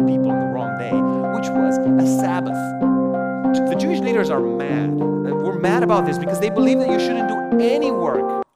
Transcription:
0.00 0.75 C3 medium
0.00 0.60 C4 medium
0.00 0.29 C5 medium
0.00 0.28 G5 medium
0.29 1.24 G5 medium
0.61 1.23 F5 medium
0.91 1.43 G3 medium
0.91 1.54 C4 medium
0.91 1.86 C5 medium
1.24 2.18 F5 medium
1.55 1.81 C4 medium
1.55 2.18 G5 medium
1.86 2.64 C3 medium
1.86 2.50 C4 medium
2.19 3.13 G5 medium
2.50 3.13 F5 medium
2.81 3.33 G3 medium
2.81 3.43 C4 medium
2.81 3.76 C5 medium
3.14 4.08 F5 medium
3.44 3.70 C4 medium
3.44 4.07 G5 medium
3.75 4.53 G3 loud
4.07 5.00 A#4 medium
4.38 5.01 F4 medium
4.69 5.47 D3 medium
5.01 5.64 G3 medium
5.01 5.31 A#4 medium
5.32 5.95 A#4 medium
5.64 6.41 F3 loud
5.64 6.27 F4 medium
5.96 6.87 G5 medium
6.27 6.90 D5 medium
6.58 7.36 C4 medium
6.89 7.52 F4 medium
6.89 7.19 G5 medium
7.20 7.83 G5 medium
7.52 8.29 A#3 loud
7.84 8.43 C5 medium
8.15 8.43 G4 medium

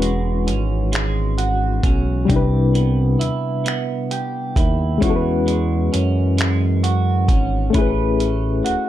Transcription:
0.00 0.51 E1 loud
0.00 3.07 E3 medium
0.00 2.23 G#3 medium
0.00 0.91 G#3 soft
0.00 0.47 C#4 soft
0.00 2.24 C#4 medium
0.00 2.26 E4 medium
0.00 1.37 F#4 soft
0.00 2.27 F#4 medium
0.00 0.50 B4 soft
0.00 2.28 B4 medium
0.00 closed hi-hat soft
0.47 1.81 G#1 medium
0.47 1.83 C#4 soft
0.47 closed hi-hat medium
0.92 2.38 G#3 medium
0.92 finger snap medium
0.92 closed hi-hat medium
1.38 2.29 F#4 medium
1.38 closed hi-hat soft
1.83 2.26 B1 medium
1.83 2.38 C#4 medium
1.83 kick medium
1.83 closed hi-hat medium
2.25 4.97 C3 medium
2.25 5.01 C3 medium
2.25 4.96 G3 medium
2.25 4.10 G4 soft
2.30 3.17 C2 loud
2.30 4.99 D4 medium
2.30 5.00 E4 medium
2.30 kick medium
2.30 closed hi-hat medium
2.36 5.01 B4 medium
2.74 3.64 B3 medium
2.74 closed hi-hat soft
3.19 3.30 D#2 soft
3.19 4.56 E4 medium
3.19 closed hi-hat medium
3.65 5.46 B3 medium
3.65 finger snap medium
3.65 closed hi-hat medium
4.11 5.02 G4 medium
4.11 closed hi-hat soft
4.56 4.98 D#2 medium
4.56 5.92 E4 medium
4.56 kick medium
4.56 closed hi-hat medium
4.98 8.52 E3 medium
4.98 7.69 G#3 medium
4.98 7.70 C#4 medium
5.02 5.89 E2 medium
5.02 7.72 E4 medium
5.02 6.82 F#4 medium
5.02 kick medium
5.02 closed hi-hat medium
5.06 7.73 F#4 medium
5.06 5.12 A4 medium
5.16 7.78 B4 medium
5.47 6.38 G#3 medium
5.47 closed hi-hat soft
5.93 7.31 F#2 medium
5.93 7.28 C#4 medium
5.93 closed hi-hat medium
6.38 7.73 G#3 medium
6.38 finger snap medium
6.38 closed hi-hat medium
6.83 7.84 F#4 medium
6.83 closed hi-hat soft
7.28 7.71 G#1 medium
7.28 8.19 C#4 soft
7.28 kick medium
7.28 closed hi-hat medium
7.70 8.88 A3 medium
7.70 8.88 C#4 medium
7.74 8.62 A1 medium
7.74 8.88 E4 medium
7.74 8.88 B4 medium
7.74 kick medium
7.74 closed hi-hat medium
7.78 8.88 G#4 medium
7.78 8.88 B4 medium
8.19 8.88 C#4 soft
8.19 closed hi-hat soft
8.64 8.76 D#1 soft
8.64 8.88 F#4 medium
8.64 closed hi-hat medium

